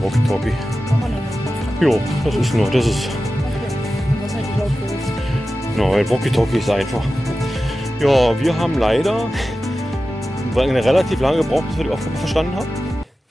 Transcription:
Already playing: double bass section G1, string section B2 E4 A4
0.00 felt piano A3, string section D4
0.08 string section G3
0.13 felt piano B3, shaker
0.28 felt piano D4, shaker
0.42 felt piano G4, kick, shaker
0.57 felt piano G3
0.72 felt piano A3, shaker
0.87 felt piano B3, shaker
1.02 felt piano D4, kick, shaker
1.17 felt piano G4
1.31 felt piano G3, shaker
1.46 felt piano A3, shaker
1.61 felt piano B3, kick, shaker
1.76 felt piano D4
1.91 felt piano G4, shaker
2.06 felt piano G3, shaker
2.21 felt piano G3, kick, shaker
2.36 felt piano A3
2.50 felt piano B3, shaker
2.65 felt piano D4, shaker
2.80 felt piano G4, kick, shaker
2.95 felt piano G3
3.10 felt piano A3, shaker
3.25 felt piano B3, shaker
3.40 felt piano D4, kick, shaker
3.55 felt piano G4
3.69 felt piano G4, shaker
3.84 felt piano G3, shaker
3.99 felt piano G4, kick, shaker
4.14 felt piano B3
4.29 felt piano D4, shaker
4.43 felt piano G3, shaker
4.58 double bass section A1, string section C3, felt piano A3, kick, shaker
4.68 string section E4
4.73 felt piano C4
4.85 string section A3, felt piano E4, shaker
5.03 felt piano A4, shaker
5.18 felt piano C5, kick, shaker
5.33 felt piano A3
5.47 felt piano C4, shaker
5.62 felt piano E4, shaker
5.77 felt piano A4, kick, shaker
5.92 felt piano C5
6.07 felt piano A3, shaker
6.21 felt piano C4, shaker
6.36 felt piano E4, kick, shaker
6.52 felt piano A4
6.66 felt piano C5, shaker
6.81 felt piano A3, shaker
6.96 felt piano A3, kick, shaker
7.11 felt piano C4
7.25 felt piano E4, shaker
7.40 felt piano A4, shaker
7.55 felt piano C5, kick, shaker
7.70 felt piano A3
7.85 felt piano C4, shaker
8.00 felt piano E4, shaker
8.15 felt piano A4, kick, shaker
8.30 felt piano C5
8.44 felt piano A3, shaker
8.59 felt piano C4, shaker
8.74 felt piano E4, kick, shaker
8.89 felt piano A4
9.04 felt piano C5, shaker
9.19 felt piano A3, shaker
9.34 double bass section G1, string section B2, felt piano G3, kick, shaker
9.48 felt piano A3
9.53 string section G3
9.63 felt piano B3, shaker
9.69 string section D4
9.78 felt piano D4, shaker
9.93 felt piano G4, kick, shaker
10.08 felt piano G3
10.22 felt piano A3, shaker
10.37 felt piano B3, shaker
10.52 felt piano D4, kick, shaker
10.68 felt piano G4
10.82 felt piano G3, shaker
10.97 felt piano A3, shaker
11.12 felt piano B3, kick, shaker
11.27 felt piano D4
11.42 felt piano G4, shaker
11.56 felt piano G3, shaker
11.71 felt piano G3, kick, shaker
11.86 felt piano A3
12.01 felt piano B3, shaker
12.16 felt piano D4, shaker
12.31 felt piano G4, kick, shaker
12.45 felt piano G3
12.60 felt piano A3, shaker
12.75 felt piano B3, shaker
12.90 felt piano D4, kick, shaker

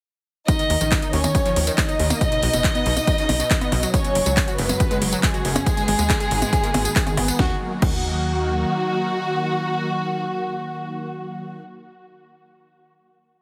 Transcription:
0.48 synth pluck D#3, violin section D#4 D#5, kick, closed hi-hat, tambourine
0.59 synth pluck D#3, closed hi-hat, tambourine
0.70 analog synth bass D#2, synth pluck D#3, open hi-hat
0.81 analog synth bass A#1, synth pluck D#3, closed hi-hat, tambourine
0.92 synth pluck D#3, kick, clap, closed hi-hat, tambourine
1.02 synth pluck D#4, closed hi-hat, tambourine
1.13 synth pluck D#2, analog synth bass D#2, violin section C#4 C#5, open hi-hat
1.24 synth pluck D#3, closed hi-hat, tambourine, percussion blips
1.35 kick, closed hi-hat, tambourine
1.45 synth pluck F3, closed hi-hat, tambourine
1.56 analog synth bass D#2, synth pluck D#3, open hi-hat
1.67 synth pluck D#3, closed hi-hat, tambourine
1.78 synth pluck D#3, violin section D#4 D#5, kick, clap, closed hi-hat, tambourine
1.89 synth pluck D#4, closed hi-hat, tambourine
1.99 synth pluck D#2, analog synth bass D#2, open hi-hat
2.10 synth pluck A#3, closed hi-hat, tambourine, percussion blips
2.21 synth pluck B2, kick, closed hi-hat, tambourine
2.32 synth pluck B2, closed hi-hat, tambourine
2.43 analog synth bass B1, synth pluck B2, open hi-hat
2.53 analog synth bass F#1, synth pluck B2, closed hi-hat, tambourine
2.64 kick, clap, closed hi-hat, tambourine
2.75 synth pluck B3, closed hi-hat, tambourine
2.86 analog synth bass B1, synth pluck B2, open hi-hat
2.97 synth pluck B2, closed hi-hat, tambourine, percussion blips
3.07 synth pluck B2, kick, closed hi-hat, tambourine
3.18 synth pluck C#3, closed hi-hat, tambourine
3.29 analog synth bass B1, synth pluck B2, open hi-hat, percussion blips
3.40 synth pluck B2, closed hi-hat, tambourine
3.50 synth pluck B2, kick, clap, closed hi-hat, tambourine
3.61 synth pluck B3, closed hi-hat, tambourine, percussion blips
3.72 analog synth bass B1, synth pluck B2, open hi-hat, percussion blips
3.83 synth pluck F#3, closed hi-hat, tambourine
3.94 analog synth pad C#3 F#3 G#3 F#4, synth pluck F#3, violin section C#4 C#5, kick, closed hi-hat, tambourine
4.04 synth pluck F#3, closed hi-hat, tambourine
4.15 analog synth bass F#1, synth pluck F#3, open hi-hat
4.26 analog synth bass C#2, synth pluck F#3, closed hi-hat, tambourine
4.37 synth pluck F#3, kick, clap, closed hi-hat, tambourine
4.48 synth pluck F#4, closed hi-hat, tambourine
4.58 analog synth bass F#1, synth pluck F#2, violin section B3 B4, open hi-hat
4.69 synth pluck F#3, closed hi-hat, tambourine, percussion blips
4.80 synth pluck F#2, kick, closed hi-hat, tambourine
4.91 synth pluck G#3, closed hi-hat, tambourine
5.02 analog synth bass F#1, synth pluck F#3, open hi-hat
5.12 synth pluck F#3, closed hi-hat, tambourine
5.23 synth pluck F#3, violin section G#3 G#4, kick, clap, closed hi-hat, tambourine
5.34 synth pluck F#4, closed hi-hat, tambourine
5.45 analog synth bass F#1, synth pluck F#2, open hi-hat
5.56 synth pluck C#4, closed hi-hat, tambourine, percussion blips
5.66 analog synth pad D#3 G#3 B3, synth pluck G#3, kick, closed hi-hat, tambourine
5.77 synth pluck G#3, closed hi-hat, tambourine
5.88 analog synth bass G#1, synth pluck G#3, open hi-hat
5.99 analog synth bass D#2, synth pluck G#3, closed hi-hat, tambourine
6.10 synth pluck G#3, kick, clap, closed hi-hat, tambourine
6.20 synth pluck G#4, closed hi-hat, tambourine
6.31 analog synth bass G#1, synth pluck G#2, open hi-hat
6.42 synth pluck G#3, closed hi-hat, tambourine, percussion blips
6.53 synth pluck G#2, kick, closed hi-hat, tambourine
6.63 synth pluck A#3, closed hi-hat, tambourine
6.74 analog synth bass G#1, synth pluck G#2, open hi-hat, percussion blips
6.85 synth pluck G#4, closed hi-hat, tambourine
6.96 synth pluck G#4, kick, clap, closed hi-hat, tambourine
7.07 synth pluck D#3, closed hi-hat, tambourine, percussion blips
7.17 analog synth bass G#1, synth pluck B3, open hi-hat, percussion blips
7.28 synth pluck B3, closed hi-hat, tambourine
7.39 analog synth bass D#2, synth pluck D#3, analog synth pad D#3 F#3 A#3 F#4, violin section F#4, kick, snare
7.82 analog synth bass D#2, synth pluck D#3, violin section F#4, kick, crash

